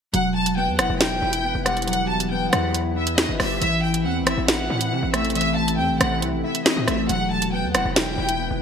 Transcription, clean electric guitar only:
0.13 F#3
0.57 B3
0.79 E4
1.22 E4
1.44 B3
1.65 G3
1.87 F#3
2.31 B3
2.53 E4
2.96 E4
3.18 B3
3.40 G3
3.61 E3
4.05 C4
4.26 E4
4.70 E4
4.92 C4
5.13 A3
5.35 E3
5.79 C4
6.01 E4
6.44 E4
6.66 C4
6.88 A3
7.09 F#3
7.53 B3
7.75 E4
8.18 E4
8.40 B3

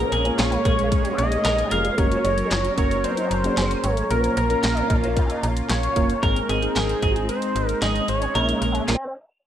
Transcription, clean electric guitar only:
0.12 G#4
0.39 F4
0.65 G#4
1.45 A#4
1.72 A#4
6.23 A#4
6.49 G#4
6.76 A#4
7.03 G#4
7.82 G#4
8.35 A#4
8.62 A#4
8.88 F4

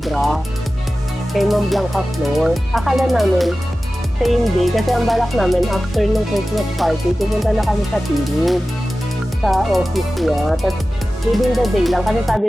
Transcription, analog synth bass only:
Already playing: A1
0.66 B1
2.56 E1
4.25 F#1
5.94 A1
7.42 B1
9.32 E1
11.01 F#1

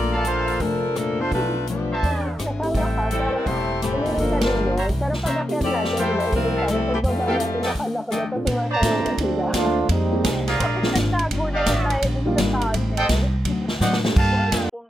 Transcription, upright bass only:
Already playing: A#1
0.60 F1
1.32 B1
2.03 E2
2.38 G#1
2.74 A1
3.34 muted upright bass stroke
3.46 E1
4.05 F1
4.18 G1
4.89 C2
5.25 C3
5.61 F2
6.32 C2
7.04 F2
8.47 A#2
8.82 A2
9.06 muted upright bass stroke
9.18 D2
9.54 D#2
9.89 F2
10.24 C2
10.60 A#1
10.95 G#1
11.31 G1
11.67 A1
12.02 A#1
12.38 G#1
12.74 A1
13.09 C2
13.45 D2
13.81 A2
14.16 G2
14.52 F2

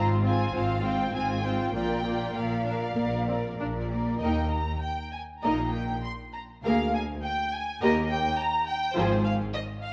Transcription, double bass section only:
Already playing: G#1
0.55 G#1
1.13 G#1
1.73 A#1
2.34 A#1
2.96 A#1
3.59 A#1
4.21 D#2
5.43 A#1
6.64 D2
7.81 D#2
8.96 G#1

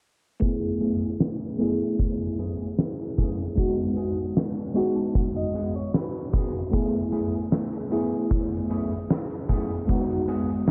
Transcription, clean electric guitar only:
0.80 F#2 A3 B3 E4 G#4
1.59 F#2 A3 B3 E4 G#4
2.38 F#2 A3 B3 E4 G#4
3.17 F#2 A3 B3 E4 G#4
3.96 B3 F#4 G#4
4.75 B3 F#4 G#4 G#5
4.96 A5
5.15 F#5
5.36 D#5
5.54 B3 F#4 G#4
5.76 C#5
5.94 B4
6.33 B3 F#4 G#4
7.12 F#2 A3 B3 E4 G#4
7.91 F#2 A3 B3 E4 G#4
8.70 F#2 A3 B3 E4 G#4
9.49 F#2 A3 B3 E4 G#4
10.28 B3 F#4 G#4

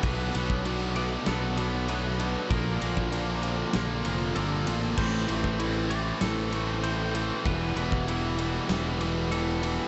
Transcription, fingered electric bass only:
0.03 B1
0.35 B1
1.28 B1
2.51 A#1
2.82 A#1
3.75 A#1
4.06 F1
4.36 G1
4.68 A1
4.98 A1
5.30 A1
6.22 A1
7.46 E1
7.76 E1
8.69 E1

